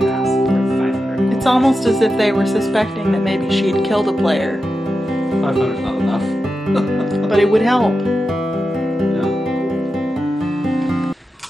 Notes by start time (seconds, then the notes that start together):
Already playing: C3 G3 C4 E4
0.01 G4
0.24 E4
0.48 G3
0.70 C4
0.94 C3
1.18 G3
1.41 C4
1.62 E4
1.86 G4
2.10 E4
2.35 G3
2.58 C4
2.82 E3
3.05 G3
3.26 C4
3.49 G3
3.73 G4
3.94 C4
4.18 G3
4.39 C4
4.63 E3
4.86 G3
5.08 C4
5.31 G3
5.56 G4
5.78 C4
6.00 G3
6.21 C4
6.44 D3
6.66 G3
6.87 B3
7.11 G3
7.34 G4
7.56 B3
7.80 G3
8.05 B3
8.29 E3
8.53 G3
8.74 C4
8.99 G3
9.23 G4
9.46 C4
9.70 G3
9.94 C4
10.16 D3
10.40 F3
10.64 C4
10.89 F3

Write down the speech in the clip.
mask worth 500 gold. It's almost as if they were suspecting that maybe she'd killed a player, Five hundred's not enough. but it would help. Yeah.